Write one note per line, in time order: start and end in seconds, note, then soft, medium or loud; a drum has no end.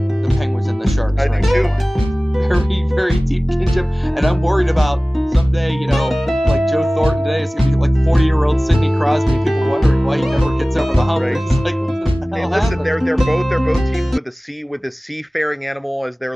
0.00 0.72 G2 loud
0.00 0.25 C3 medium
0.00 0.64 E4 soft
0.00 0.31 C5 loud
0.09 0.83 G4 soft
0.27 0.81 C3 medium
0.27 kick medium
0.65 0.83 E4 soft
0.84 1.85 G1 loud
0.84 1.37 G3 medium
0.84 kick medium
1.21 1.45 F5 soft
1.40 1.93 G3 medium
1.40 1.61 B4 medium
1.40 kick medium
1.45 1.62 D#5 loud
1.64 1.81 D5 medium
1.64 1.80 F5 medium
1.78 3.07 G4 soft
1.78 3.67 G5 loud
1.95 2.97 D2 medium
1.95 2.49 G3 medium
1.95 kick medium
2.34 2.89 B4 medium
2.54 3.06 G3 medium
2.54 kick medium
2.91 3.08 B4 soft
3.09 4.09 F1 medium
3.09 3.62 F3 medium
3.09 kick medium
3.49 4.58 F4 soft
3.66 4.18 F3 medium
3.66 5.35 A4 soft
3.66 kick medium
4.03 5.13 D#4 soft
4.20 5.21 C2 loud
4.20 4.73 F3 medium
4.20 kick medium
4.59 5.32 F4 soft
4.76 5.30 F3 medium
4.76 kick medium
5.15 5.32 D#4 soft
5.32 6.33 C2 loud
5.32 5.85 C3 medium
5.32 kick medium
5.69 5.91 A#4 soft
5.88 6.41 C3 medium
5.88 kick medium
5.92 6.09 A#4 medium
5.92 6.10 D#5 loud
6.10 6.28 A#4 medium
6.10 6.28 D#5 medium
6.27 7.38 E4 soft
6.27 8.13 E5 medium
6.45 7.45 G2 medium
6.45 6.98 C3 medium
6.45 kick medium
6.83 7.60 A#4 soft
7.01 7.54 C3 medium
7.01 kick medium
7.39 8.51 E4 soft
7.57 8.58 C2 loud
7.57 8.10 C3 medium
7.57 kick medium
7.95 9.08 G4 soft
8.13 8.66 C3 medium
8.13 8.70 C5 soft
8.13 kick medium
8.51 9.05 E4 soft
8.70 9.69 G2 medium
8.70 9.22 C3 medium
8.70 kick medium
8.74 9.28 A4 medium
9.06 9.10 E4 soft
9.11 9.46 E4 medium
9.26 9.79 C3 medium
9.26 9.84 A4 medium
9.26 kick medium
9.47 9.83 G4 medium
9.65 9.81 E4 soft
9.82 10.81 C2 loud
9.82 10.35 C3 medium
9.82 12.07 G3 medium
9.82 10.74 E4 medium
9.82 10.17 A#4 medium
9.82 10.22 C5 medium
9.82 kick medium
10.19 10.57 A#4 soft
10.19 10.40 D#5 medium
10.36 10.90 C3 medium
10.36 kick medium
10.41 10.59 C5 medium
10.60 10.77 A#4 medium
10.76 11.31 E4 soft
10.76 10.96 D#5 medium
10.94 11.93 G2 medium
10.94 11.46 C3 medium
10.94 11.15 C5 medium
10.94 kick medium
11.16 11.33 A#4 medium
11.33 11.87 E4 soft
11.33 11.89 C5 medium
11.50 12.02 C3 medium
11.50 kick medium
11.88 12.05 E4 soft
12.06 13.04 F2 loud
12.06 12.58 F3 medium
12.06 kick medium
12.44 12.62 A4 soft
12.62 13.15 F3 medium
12.62 13.19 A4 soft
12.62 kick medium
13.00 13.57 C4 soft
13.18 14.16 C2 medium
13.18 13.70 F3 medium
13.18 13.75 C5 loud
13.18 kick medium
13.57 14.12 C4 soft
13.74 14.18 F3 medium
13.74 13.94 G4 medium
13.74 kick medium
13.94 14.12 F4 medium
14.12 14.18 C4 medium
14.12 14.18 E4 loud